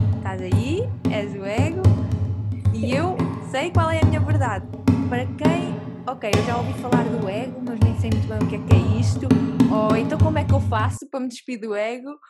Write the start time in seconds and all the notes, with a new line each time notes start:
0.13 kendang slap
0.39 kendang slap
0.52 kendang high, kendang low
1.05 kendang high
1.45 kendang slap
1.58 kendang high, kendang low
1.72 kendang slap
1.84 kendang high, kendang low
1.98 kendang slap
2.12 kendang low
2.25 kendang slap
2.52 kendang slap
2.65 kendang low
2.92 kendang high
3.19 kendang high
3.34 kendang slap
3.61 kendang slap
3.75 kendang high, kendang low
3.89 kendang slap
4.02 kendang high, kendang low
4.17 kendang slap
4.31 kendang low
4.45 kendang slap
4.73 kendang slap
4.88 kendang high, kendang low
5.02 kendang slap
5.45 kendang high
6.33 kendang low
6.78 kendang slap
6.92 kendang high
7.22 kendang slap
7.37 kendang slap
7.67 kendang slap
7.82 kendang low
8.12 kendang slap, kendang low
8.41 kendang slap, kendang high
8.71 kendang low
9.16 kendang slap
9.31 kendang high
9.60 kendang slap, kendang high
9.75 kendang slap
9.90 kendang high
10.05 kendang slap
10.20 kendang low
10.49 kendang slap, kendang low
10.80 kendang slap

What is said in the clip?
estás aí, és o ego, e eu sei qual é a minha verdade. Para quem, Sim. Ok, eu já ouvi falar do ego, mas nem sei muito bem o que é que é isto, ou então como é que eu faço para me despir do ego?